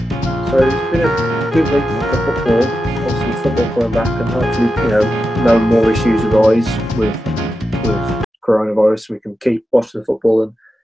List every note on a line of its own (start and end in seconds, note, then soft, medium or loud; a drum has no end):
0.00 0.18 A#1 medium
0.10 0.32 C#3 medium
0.10 0.20 C#3 medium
0.10 0.32 F3 medium
0.10 0.32 G#3 medium
0.10 0.33 C4 medium
0.10 0.26 C#4 medium
0.10 0.25 F4 medium
0.10 kick medium
0.10 snare medium
0.10 ride bell medium
0.23 0.51 A#1 loud
0.23 0.41 C#3 loud
0.23 0.58 F4 loud
0.23 kick loud
0.23 ride bell medium
0.23 high conga soft
0.23 low conga medium
0.23 shekere medium
0.27 0.58 C#3 medium
0.35 muted clean electric guitar stroke soft
0.46 0.65 F3 medium
0.46 kick medium
0.46 snare medium
0.46 ride bell medium
0.46 high conga loud
0.46 shekere soft
0.57 0.77 A#1 medium
0.57 0.79 C#3 medium
0.57 0.79 F3 medium
0.57 0.79 G#3 medium
0.57 0.79 C4 medium
0.57 muted clean electric guitar stroke soft
0.57 kick medium
0.57 snare medium
0.57 ride bell medium
0.57 low conga medium
0.62 0.94 F3 loud
0.62 0.94 G#4 loud
0.70 ride bell medium
0.70 high conga soft
0.70 shekere loud
0.82 muted fingered electric bass stroke soft
0.82 muted clean electric guitar stroke medium
0.82 snare soft
0.93 1.13 A#1 loud
0.93 1.12 C#3 medium
0.93 1.06 G#3 medium
0.93 1.06 C#4 medium
0.93 1.05 F4 medium
0.93 kick medium
0.93 snare soft
0.93 open hi-hat medium
0.93 shekere soft
1.04 1.27 C#3 medium
1.04 1.27 F3 medium
1.04 1.48 F#3 loud
1.04 1.27 G#3 medium
1.04 1.27 C4 medium
1.04 1.48 A#4 loud
1.04 muted clean electric guitar stroke medium
1.04 ride bell medium
1.04 low conga medium
1.17 1.56 A#2 loud
1.17 1.36 D#3 medium
1.17 muted clean electric guitar stroke soft
1.17 ride bell medium
1.17 shekere medium
1.30 1.41 G#3 medium
1.30 1.42 C#4 medium
1.30 1.42 F4 medium
1.41 muted clean electric guitar stroke soft
1.41 snare soft
1.41 ride bell medium
1.41 high conga loud
1.41 shekere soft
1.51 1.92 A#1 loud
1.51 1.74 C#3 medium
1.51 1.71 D#3 medium
1.51 1.74 F3 medium
1.51 2.06 F3 loud
1.51 1.75 G#3 medium
1.51 1.75 C4 medium
1.51 2.04 G#4 loud
1.51 snare medium
1.51 ride bell medium
1.51 high conga loud
1.65 1.78 G#3 medium
1.65 1.78 C#4 medium
1.65 1.77 F4 medium
1.65 ride bell medium
1.65 high conga medium
1.65 shekere loud
1.78 muted clean electric guitar stroke soft
1.78 snare soft
1.78 high conga medium
1.88 2.00 A#2 loud
1.88 2.07 C#3 medium
1.88 muted clean electric guitar stroke soft
1.88 open hi-hat medium
1.88 shekere soft
2.00 2.22 C#3 medium
2.00 2.22 F3 medium
2.00 2.22 G#3 medium
2.00 2.22 C4 medium
2.00 2.16 C#4 medium
2.00 2.16 F4 medium
2.00 2.45 A#4 loud
2.00 muted fingered electric bass stroke soft
2.00 kick medium
2.00 snare medium
2.00 ride bell medium
2.04 2.47 F#3 loud
2.11 2.32 A#1 loud
2.11 2.31 D#3 loud
2.11 kick loud
2.11 ride bell soft
2.11 high conga soft
2.11 low conga medium
2.11 shekere medium
2.26 muted clean electric guitar stroke soft
2.36 2.55 C#3 medium
2.36 kick medium
2.36 snare medium
2.36 ride bell medium
2.36 high conga loud
2.36 shekere soft
2.46 2.68 A#2 loud
2.46 2.91 F3 medium
2.46 2.90 G#4 loud
2.46 kick medium
2.46 snare medium
2.46 ride bell medium
2.46 low conga medium
2.50 2.70 C#3 medium
2.50 2.71 F3 medium
2.50 2.71 G#3 medium
2.50 2.71 C4 loud
2.50 muted clean electric guitar stroke soft
2.61 ride bell medium
2.61 shekere loud
2.72 2.82 D#3 medium
2.72 muted clean electric guitar stroke soft
2.72 snare soft
2.84 3.04 A#1 loud
2.84 2.94 C#3 medium
2.84 2.97 C#4 medium
2.84 2.97 F4 medium
2.84 muted clean electric guitar stroke medium
2.84 kick medium
2.84 open hi-hat medium
2.84 shekere soft
2.96 3.18 C#3 medium
2.96 3.06 D#3 medium
2.96 3.18 F3 medium
2.96 3.77 F3 medium
2.96 3.19 G#3 medium
2.96 3.19 C4 medium
2.96 3.76 G#4 loud
2.96 muted clean electric guitar stroke soft
2.96 ride bell medium
3.08 3.28 A#1 medium
3.08 3.18 C#3 medium
3.08 muted clean electric guitar stroke soft
3.08 ride bell medium
3.08 high conga soft
3.08 shekere medium
3.21 3.39 F3 medium
3.21 3.32 G#3 medium
3.21 3.32 C#4 medium
3.21 3.33 F4 medium
3.21 kick medium
3.32 muted clean electric guitar stroke soft
3.32 snare soft
3.32 ride bell medium
3.32 high conga medium
3.32 shekere soft
3.44 3.64 D#2 medium
3.44 3.65 C#3 medium
3.44 3.54 D#3 medium
3.44 3.65 F3 medium
3.44 3.66 G#3 medium
3.44 3.66 C4 medium
3.44 snare medium
3.44 ride bell medium
3.44 high conga medium
3.55 3.74 F3 medium
3.55 3.69 G#3 medium
3.55 3.68 C#4 medium
3.55 3.68 F4 medium
3.55 snare soft
3.55 ride bell medium
3.55 high conga medium
3.55 shekere medium
3.68 muted clean electric guitar stroke medium
3.68 snare soft
3.68 high conga medium
3.81 4.00 A#1 medium
3.81 muted clean electric guitar stroke soft
3.81 snare soft
3.81 ride bell medium
3.81 shekere soft
3.91 4.13 C#3 medium
3.91 4.01 C#3 medium
3.91 4.13 F3 medium
3.91 4.13 G#3 medium
3.91 4.13 C4 medium
3.91 4.08 C#4 soft
3.91 4.07 F4 medium
3.91 kick medium
3.91 snare medium
3.91 ride bell medium
4.05 4.33 A#1 medium
4.05 4.23 C#3 loud
4.05 4.40 C#3 medium
4.05 4.39 F4 loud
4.05 kick loud
4.05 ride bell medium
4.05 high conga soft
4.05 low conga medium
4.05 shekere loud
4.18 muted clean electric guitar stroke soft
4.27 4.46 F3 medium
4.27 kick medium
4.27 snare medium
4.27 ride bell medium
4.27 high conga loud
4.27 shekere soft
4.39 4.59 A#1 medium
4.39 4.61 C#3 medium
4.39 4.61 F3 medium
4.39 4.61 G#3 medium
4.39 4.62 C4 medium
4.39 4.75 G#4 loud
4.39 muted clean electric guitar stroke medium
4.39 kick medium
4.39 snare medium
4.39 ride bell medium
4.39 low conga medium
4.45 4.76 F3 medium
4.53 ride bell medium
4.53 shekere medium
4.65 muted clean electric guitar stroke soft
4.65 muted fingered electric bass stroke soft
4.65 snare soft
4.76 4.95 A#1 loud
4.76 4.94 C#3 medium
4.76 4.88 F#3 medium
4.76 4.87 C#4 medium
4.76 4.86 F4 medium
4.76 4.88 A#4 loud
4.76 kick medium
4.76 open hi-hat medium
4.76 shekere soft
4.88 5.08 C#3 medium
4.88 5.09 F3 medium
4.88 5.09 G#3 medium
4.88 5.09 C4 medium
4.88 muted clean electric guitar stroke soft
4.88 snare soft
4.88 ride bell medium
4.88 high conga medium
5.00 5.38 A#2 medium
5.00 5.18 D#3 loud
5.00 5.35 F3 medium
5.00 5.34 G#4 loud
5.00 muted clean electric guitar stroke soft
5.00 snare soft
5.00 ride bell medium
5.00 shekere loud
5.11 5.23 G#3 medium
5.11 5.23 C#4 medium
5.11 5.23 F4 medium
5.24 snare soft
5.24 ride bell medium
5.24 high conga loud
5.24 shekere soft
5.35 5.73 A#1 loud
5.35 5.56 C#3 medium
5.35 5.53 D#3 medium
5.35 5.56 F3 medium
5.35 5.81 F3 medium
5.35 5.56 G#3 medium
5.35 5.56 C4 medium
5.35 5.80 G#4 loud
5.35 snare medium
5.35 ride bell medium
5.35 high conga medium
5.47 5.60 G#3 medium
5.47 5.59 C#4 medium
5.47 5.58 F4 medium
5.47 snare soft
5.47 ride bell medium
5.47 high conga medium
5.47 shekere loud
5.59 muted clean electric guitar stroke medium
5.71 5.81 A#2 loud
5.71 5.89 C#3 medium
5.71 muted clean electric guitar stroke soft
5.71 open hi-hat medium
5.71 shekere soft
5.82 6.03 C#3 medium
5.82 6.04 F3 medium
5.82 6.74 F3 medium
5.82 6.04 G#3 medium
5.82 6.04 C4 medium
5.82 5.98 C#4 medium
5.82 5.97 F4 medium
5.82 6.74 G#4 loud
5.82 muted fingered electric bass stroke soft
5.82 kick medium
5.82 snare medium
5.82 ride bell medium
5.95 6.14 A#1 loud
5.95 6.13 D#3 loud
5.95 kick loud
5.95 ride bell medium
5.95 high conga soft
5.95 low conga medium
5.95 shekere medium
6.07 muted clean electric guitar stroke soft
6.18 6.37 C#3 medium
6.18 kick medium
6.18 snare medium
6.18 ride bell medium
6.18 high conga loud
6.18 shekere soft
6.30 6.49 A#2 loud
6.30 6.51 C#3 medium
6.30 6.51 F3 medium
6.30 6.52 G#3 medium
6.30 6.52 C4 loud
6.30 muted clean electric guitar stroke soft
6.30 kick medium
6.30 snare medium
6.30 ride bell medium
6.30 low conga loud
6.43 snare soft
6.43 ride bell medium
6.43 shekere medium
6.54 6.64 D#3 medium
6.54 muted clean electric guitar stroke medium
6.65 6.85 A#1 loud
6.65 6.75 C#3 medium
6.65 6.78 G#3 medium
6.65 6.77 C#4 medium
6.65 6.76 F4 medium
6.65 kick medium
6.65 open hi-hat medium
6.65 shekere soft
6.77 6.99 C#3 medium
6.77 6.87 D#3 medium
6.77 6.99 F3 medium
6.77 6.99 G#3 medium
6.77 6.99 C4 loud
6.77 muted clean electric guitar stroke medium
6.77 ride bell medium
6.77 low conga medium
6.90 7.08 A#1 medium
6.90 6.99 C#3 loud
6.90 muted clean electric guitar stroke soft
6.90 ride bell medium
6.90 shekere medium
7.02 7.20 F3 medium
7.02 7.13 G#3 medium
7.02 7.13 C#4 medium
7.02 7.14 F4 medium
7.02 kick medium
7.13 muted clean electric guitar stroke soft
7.13 ride bell medium
7.13 high conga loud
7.13 shekere soft
7.24 7.44 D#2 medium
7.24 7.45 C#3 loud
7.24 7.35 D#3 medium
7.24 7.46 F3 medium
7.24 7.46 G#3 loud
7.24 7.46 C4 loud
7.24 snare medium
7.24 ride bell medium
7.24 high conga medium
7.37 7.56 F3 medium
7.37 7.49 G#3 medium
7.37 7.49 C#4 medium
7.37 7.49 F4 medium
7.37 snare soft
7.37 ride bell medium
7.37 high conga medium
7.37 shekere medium
7.49 muted clean electric guitar stroke medium
7.49 snare soft
7.49 high conga medium
7.60 7.80 A#1 medium
7.60 muted clean electric guitar stroke soft
7.60 ride bell medium
7.60 shekere soft
7.72 7.94 C#3 medium
7.72 7.83 C#3 medium
7.72 7.94 F3 medium
7.72 7.94 G#3 medium
7.72 7.94 A#3 loud
7.72 7.88 C#4 medium
7.72 7.87 F4 medium
7.72 kick medium
7.72 snare medium
7.72 ride bell medium
7.84 8.12 A#1 medium
7.84 8.03 C#3 loud
7.84 8.20 F4 loud
7.84 kick medium
7.84 ride bell medium
7.84 high conga soft
7.84 low conga medium
7.84 shekere medium
7.89 8.20 C#3 medium
7.97 muted clean electric guitar stroke medium
8.08 8.24 F3 medium
8.08 kick medium
8.08 snare medium
8.08 ride bell medium
8.08 high conga loud
8.08 shekere soft
8.19 8.24 A#1 medium
8.19 8.24 C#3 medium
8.19 8.24 F3 medium
8.19 8.24 G#3 medium
8.19 8.24 C4 loud
8.19 muted clean electric guitar stroke soft
8.19 kick medium
8.19 ride bell medium
8.19 low conga medium